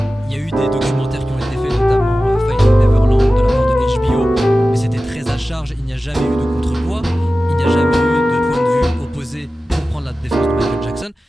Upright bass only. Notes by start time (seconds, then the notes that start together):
Already playing: G#1
0.81 C2
1.70 A1
2.58 G1
3.48 C2
4.36 A1
4.97 muted upright bass stroke
5.26 A#1
6.16 D2
7.03 F2
7.93 E2
8.52 muted upright bass stroke
8.81 D#2
9.70 D2
10.59 A#1